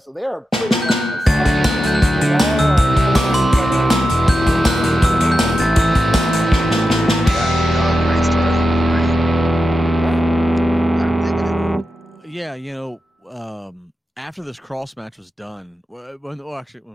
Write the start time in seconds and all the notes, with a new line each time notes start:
0.52 snare
0.71 snare
0.82 G6
0.89 F#6, snare
1.26 D2 D3 A3 D4 F#4 A6, kick, closed hi-hat
1.45 D2 F#3, kick, closed hi-hat
1.64 D2 E4 F#6, kick, snare, closed hi-hat, tambourine
1.83 D2 F#3 G6, closed hi-hat
1.95 F#6
2.02 D2 A3, kick, closed hi-hat
2.21 D3 E4, closed hi-hat
2.39 D2 F#3, snare, closed hi-hat, tambourine
2.58 D2 D3 E6, closed hi-hat
2.77 C2 C3 E3 G3 C4 E4 E6, kick, closed hi-hat
2.96 C2 G3, kick, closed hi-hat
3.15 C2 E4 D6, kick, snare, closed hi-hat, tambourine
3.34 G3 C6, closed hi-hat
3.53 C2 C4, kick, closed hi-hat
3.71 C2 E4, closed hi-hat
3.90 C2 G3 E6, snare, closed hi-hat, tambourine
4.09 E1 E2 B2 E3 G3 B3 E4, closed hi-hat
4.28 E1 E3 G6, kick, closed hi-hat
4.46 E1 G3, kick, closed hi-hat
4.65 E1 E4 F#6, kick, snare, closed hi-hat, tambourine
4.83 E1 G3, closed hi-hat
5.02 E1 B3 E6, kick, closed hi-hat
5.20 E2 E4, closed hi-hat
5.32 G6
5.39 E1 G3, snare, closed hi-hat, tambourine
5.57 A1 A2 E3 A3 C4 E4 A6, closed hi-hat
5.76 A1 A2 E6, kick, closed hi-hat
5.95 A1 C4, kick, closed hi-hat
6.14 A1 B4, kick, snare, closed hi-hat, tambourine
6.33 C4, closed hi-hat
6.51 A1 E4, kick, snare
6.71 A1 B4, snare
6.89 A1 C4, snare
7.08 A1 A3, snare
7.25 E1 E2 B2 E3 G3 B3 E4 E6, kick, crash
7.30 B3 G4